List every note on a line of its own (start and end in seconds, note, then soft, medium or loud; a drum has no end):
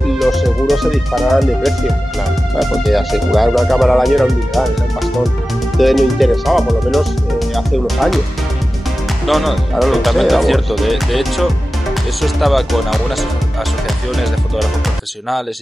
0.00 0.60 C5 loud
0.10 0.17 C4 medium
0.22 0.30 F1 medium
0.22 0.30 C4 medium
0.22 open hi-hat loud
0.34 0.42 F2 medium
0.34 0.41 F4 medium
0.34 closed hi-hat soft
0.34 high conga medium
0.46 0.54 C4 medium
0.46 kick loud
0.46 closed hi-hat medium
0.58 0.65 C4 medium
0.58 closed hi-hat soft
0.70 0.78 F1 medium
0.70 1.32 D#5 loud
0.70 open hi-hat loud
0.70 high conga medium
0.82 0.90 F1 medium
0.82 0.89 C4 medium
0.82 closed hi-hat soft
0.94 1.02 C4 medium
0.94 kick loud
0.94 closed hi-hat medium
1.06 1.13 C4 medium
1.06 open hi-hat medium
1.06 high conga medium
1.18 1.26 F1 medium
1.18 1.25 D4 medium
1.18 open hi-hat loud
1.30 1.38 F2 medium
1.30 1.37 C4 medium
1.30 closed hi-hat soft
1.42 1.49 C4 medium
1.42 3.83 F5 loud
1.42 kick loud
1.42 closed hi-hat medium
1.53 1.61 G4 medium
1.53 high conga medium
1.66 1.74 F2 loud
1.66 1.73 C4 medium
1.66 open hi-hat loud
1.78 1.86 F1 medium
1.78 1.85 C4 medium
1.78 closed hi-hat medium
1.89 1.97 A4 loud
1.89 kick loud
1.89 closed hi-hat medium
1.89 high conga medium
2.02 2.09 C4 medium
2.14 2.22 F1 medium
2.14 2.21 C4 medium
2.14 open hi-hat loud
2.26 2.34 F2 medium
2.26 2.33 G4 loud
2.26 closed hi-hat soft
2.26 high conga medium
2.38 2.45 C4 medium
2.38 kick loud
2.38 closed hi-hat medium
2.50 2.57 C4 medium
2.50 closed hi-hat soft
2.62 2.70 F1 medium
2.62 open hi-hat medium
2.62 high conga loud
2.74 2.82 F1 medium
2.74 2.81 C4 medium
2.74 closed hi-hat soft
2.86 2.94 C4 medium
2.86 kick loud
2.86 closed hi-hat medium
2.98 3.05 C4 medium
2.98 high conga medium
3.10 3.18 F1 medium
3.10 3.17 D#4 medium
3.10 open hi-hat loud
3.22 3.30 F2 medium
3.22 3.29 C4 medium
3.22 closed hi-hat medium
3.34 3.42 C4 medium
3.34 kick loud
3.34 closed hi-hat medium
3.46 3.53 A4 medium
3.46 high conga medium
3.58 3.66 F2 medium
3.58 3.66 C4 medium
3.58 open hi-hat medium
3.70 3.78 F1 medium
3.70 3.77 C4 medium
3.70 closed hi-hat medium
3.82 3.90 A#4 medium
3.82 4.55 A#4 loud
3.82 kick loud
3.82 closed hi-hat medium
3.82 high conga medium
3.94 4.01 A#3 medium
4.06 4.14 A#1 medium
4.06 4.13 A#3 medium
4.06 open hi-hat loud
4.18 4.26 A#2 medium
4.18 4.25 A4 medium
4.18 closed hi-hat medium
4.18 high conga medium
4.30 4.37 A#3 medium
4.30 kick loud
4.30 closed hi-hat medium
4.42 4.49 A#3 medium
4.42 closed hi-hat soft
4.54 4.62 A#1 medium
4.54 5.16 A4 loud
4.54 open hi-hat loud
4.54 high conga medium
4.66 4.74 A#1 medium
4.66 4.73 A#3 medium
4.66 closed hi-hat medium
4.78 4.86 A#3 medium
4.78 kick loud
4.78 closed hi-hat medium
4.90 4.97 A#3 medium
4.90 open hi-hat medium
4.90 high conga medium
5.02 5.10 A#1 medium
5.02 5.09 F4 loud
5.02 open hi-hat medium
5.14 5.22 A#2 medium
5.14 5.21 A#3 medium
5.14 closed hi-hat medium
5.26 5.33 A#3 medium
5.26 7.56 G4 loud
5.26 kick loud
5.26 closed hi-hat medium
5.38 5.45 A#4 loud
5.38 high conga medium
5.50 5.58 A#2 medium
5.50 5.57 A#3 medium
5.50 open hi-hat loud
5.62 5.70 A#1 medium
5.62 5.69 A#3 medium
5.62 closed hi-hat medium
5.74 5.81 F4 loud
5.74 kick loud
5.74 closed hi-hat medium
5.74 high conga medium
5.86 5.93 A#3 medium
5.86 closed hi-hat soft
5.98 6.06 A#1 medium
5.98 6.05 A#3 medium
5.98 open hi-hat loud
6.10 6.18 A#2 medium
6.10 6.17 D4 medium
6.10 closed hi-hat medium
6.10 high conga medium
6.22 6.29 A#3 medium
6.22 kick loud
6.22 closed hi-hat medium
6.34 6.41 A#3 medium
6.34 closed hi-hat soft
6.46 6.54 A#1 medium
6.46 open hi-hat medium
6.46 high conga loud
6.58 6.66 A#1 medium
6.58 6.65 A#3 medium
6.58 closed hi-hat medium
6.70 6.77 A#3 medium
6.70 kick loud
6.70 closed hi-hat medium
6.81 6.89 A#3 medium
6.81 kick medium
6.81 closed hi-hat soft
6.81 high conga medium
6.94 7.02 F2 medium
6.94 7.01 G4 medium
6.94 open hi-hat medium
7.06 7.14 A#1 medium
7.06 7.13 A#3 medium
7.06 closed hi-hat medium
7.18 7.25 A#3 medium
7.18 kick loud
7.18 closed hi-hat medium
7.30 7.37 A#4 loud
7.30 closed hi-hat soft
7.30 high conga medium
7.42 7.50 A#1 loud
7.42 7.49 A#3 medium
7.42 open hi-hat medium
7.54 7.62 A#1 medium
7.54 7.61 A#3 medium
7.54 closed hi-hat medium
7.65 7.73 F4 medium
7.65 kick loud
7.65 closed hi-hat medium
7.65 high conga medium
7.78 7.85 G3 medium
7.90 7.98 C2 medium
7.90 8.02 C3 medium
7.90 7.97 G3 medium
7.90 8.02 A#3 medium
7.90 8.02 D#4 medium
7.90 8.02 G4 medium
7.90 8.02 C5 medium
7.90 open hi-hat loud
8.02 8.10 G1 medium
8.02 8.09 D#4 medium
8.02 closed hi-hat medium
8.02 cowbell medium
8.02 high conga medium
8.13 8.21 G3 medium
8.13 kick loud
8.13 clap loud
8.13 closed hi-hat medium
8.26 8.33 G3 medium
8.26 closed hi-hat soft
8.37 8.46 C2 medium
8.37 8.50 C3 medium
8.37 8.50 A#3 medium
8.37 8.50 D#4 medium
8.37 8.50 G4 medium
8.37 8.49 A#4 loud
8.37 open hi-hat loud
8.37 high conga loud
8.50 8.58 C2 medium
8.50 8.57 G3 medium
8.50 closed hi-hat medium
8.62 8.70 G3 medium
8.62 kick loud
8.62 closed hi-hat medium
8.73 8.81 G3 medium
8.73 open hi-hat medium
8.73 high conga medium
8.86 8.94 C2 medium
8.86 9.31 C3 medium
8.86 9.31 A#3 medium
8.86 8.93 C4 medium
8.86 9.31 D#4 medium
8.86 9.31 G4 medium
8.86 9.31 C5 medium
8.86 open hi-hat loud
8.98 9.06 G1 medium
8.98 9.05 G3 medium
8.98 closed hi-hat medium
9.09 9.17 G3 medium
9.09 kick loud
9.09 clap loud
9.09 closed hi-hat medium
9.22 9.29 F4 medium
9.22 high conga loud
9.34 9.42 G1 loud
9.34 9.45 C3 medium
9.34 9.41 G3 medium
9.34 9.46 A#3 medium
9.34 9.46 D#4 medium
9.34 9.46 G4 medium
9.34 9.46 C5 medium
9.34 open hi-hat loud
9.34 cowbell medium
9.46 9.54 C2 medium
9.46 9.53 G3 medium
9.46 closed hi-hat medium
9.57 9.65 G4 medium
9.57 kick loud
9.57 closed hi-hat medium
9.57 high conga medium
9.70 9.77 C4 medium
9.70 cowbell medium
9.82 9.90 C2 loud
9.82 9.94 C3 medium
9.82 9.94 A#3 medium
9.82 9.89 C4 medium
9.82 9.94 D#4 medium
9.82 9.94 G4 medium
9.82 9.94 C5 medium
9.82 open hi-hat loud
9.94 10.02 G1 medium
9.94 10.01 F4 loud
9.94 closed hi-hat medium
9.94 cowbell medium
9.94 high conga medium
10.05 10.13 C4 medium
10.05 kick loud
10.05 clap loud
10.05 closed hi-hat medium
10.18 10.25 C4 medium
10.18 closed hi-hat soft
10.30 10.38 C2 medium
10.30 10.42 C3 medium
10.30 10.41 A#3 medium
10.30 10.41 D#4 medium
10.30 10.41 G4 medium
10.30 10.42 A#4 medium
10.30 open hi-hat loud
10.30 high conga medium
10.42 10.50 C2 medium
10.42 10.49 C4 medium
10.42 closed hi-hat medium
10.54 10.61 C4 medium
10.54 kick loud
10.54 closed hi-hat medium
10.66 10.73 C4 medium
10.66 high conga medium
10.78 10.86 C2 medium
10.78 11.23 C3 medium
10.78 11.23 A#3 medium
10.78 10.86 D4 medium
10.78 11.23 D#4 medium
10.78 11.23 G4 medium
10.78 11.23 C5 medium
10.78 open hi-hat loud
10.90 10.98 G1 medium
10.90 10.97 C4 medium
10.90 closed hi-hat medium
11.01 11.09 C4 medium
11.01 kick loud
11.01 clap loud
11.01 closed hi-hat medium
11.14 11.21 G4 loud
11.14 high conga medium
11.26 11.34 G1 loud
11.26 11.38 A#3 medium
11.26 11.34 C4 medium
11.26 11.38 D#4 medium
11.26 11.38 G4 medium
11.26 11.38 C5 medium
11.26 open hi-hat loud
11.38 11.46 C2 medium
11.38 11.45 C4 medium
11.38 closed hi-hat medium
11.50 11.58 A4 loud
11.50 kick loud
11.50 closed hi-hat medium
11.50 high conga medium
11.62 11.69 D4 medium
11.74 11.82 D2 medium
11.74 11.86 D3 medium
11.74 11.86 A3 medium
11.74 11.82 D4 medium
11.74 11.86 D4 medium
11.74 11.86 F4 medium
11.74 11.86 C5 medium
11.74 open hi-hat loud
11.86 11.94 D1 medium
11.86 11.93 G4 medium
11.86 closed hi-hat soft
11.86 cowbell medium
11.86 high conga medium
11.97 12.06 D4 medium
11.97 kick loud
11.97 clap loud
11.97 closed hi-hat medium
12.10 12.17 D4 medium
12.10 closed hi-hat soft
12.22 12.30 D2 medium
12.22 12.34 D3 medium
12.22 12.34 A3 medium
12.22 12.33 D4 medium
12.22 12.34 F4 medium
12.22 12.34 A4 loud
12.22 open hi-hat loud
12.22 high conga medium
12.34 12.42 D2 medium
12.34 12.41 D4 medium
12.34 closed hi-hat soft
12.46 12.54 D4 medium
12.46 kick loud
12.46 closed hi-hat medium
12.57 12.65 D4 medium
12.57 open hi-hat medium
12.57 high conga medium
12.70 12.78 D2 medium
12.70 13.15 D3 medium
12.70 13.15 A3 medium
12.70 12.77 D4 medium
12.70 13.15 D4 medium
12.70 13.15 F4 medium
12.70 13.15 C5 medium
12.70 open hi-hat loud
12.82 12.90 D1 medium
12.82 12.89 D4 medium
12.82 closed hi-hat soft
12.93 13.02 D4 medium
12.93 kick loud
12.93 clap loud
12.93 closed hi-hat medium
13.06 13.13 A4 loud
13.06 high conga medium
13.18 13.26 D1 medium
13.18 13.30 D3 medium
13.18 13.30 A3 medium
13.18 13.25 D4 medium
13.18 13.30 D4 medium
13.18 13.30 F4 medium
13.18 13.30 C5 medium
13.18 open hi-hat loud
13.18 cowbell medium
13.30 13.38 D2 medium
13.30 13.37 D4 medium
13.30 closed hi-hat medium
13.42 13.49 A4 medium
13.42 kick loud
13.42 closed hi-hat medium
13.42 high conga medium
13.54 13.61 D4 medium
13.54 cowbell medium
13.66 13.74 D2 loud
13.66 13.78 D3 medium
13.66 13.78 A3 medium
13.66 13.78 D4 medium
13.66 13.74 D4 medium
13.66 13.78 F4 medium
13.66 13.78 C5 medium
13.66 open hi-hat loud
13.78 13.86 D1 medium
13.78 13.85 G4 medium
13.78 closed hi-hat soft
13.78 cowbell medium
13.78 high conga medium
13.89 13.98 D4 medium
13.89 kick loud
13.89 clap loud
13.89 closed hi-hat medium
14.02 14.09 D4 medium
14.02 closed hi-hat soft
14.14 14.22 D2 medium
14.14 14.26 D3 medium
14.14 14.26 A3 medium
14.14 14.26 D4 medium
14.14 14.26 F4 medium
14.14 14.26 A4 loud
14.14 open hi-hat loud
14.14 high conga medium
14.26 14.34 D2 medium
14.26 14.33 D4 medium
14.26 closed hi-hat soft
14.38 14.45 D4 medium
14.38 kick loud
14.38 closed hi-hat medium
14.50 14.57 D4 medium
14.50 closed hi-hat soft
14.50 high conga medium
14.62 14.70 D2 medium
14.62 15.00 D3 medium
14.62 15.00 A3 medium
14.62 15.00 D4 medium
14.62 15.00 F4 medium
14.62 14.69 A4 medium
14.62 15.00 C5 medium
14.62 open hi-hat loud
14.74 14.82 D2 medium
14.74 14.81 D4 medium
14.74 closed hi-hat soft
14.85 14.94 D4 medium
14.85 kick loud
14.85 clap loud
14.85 closed hi-hat medium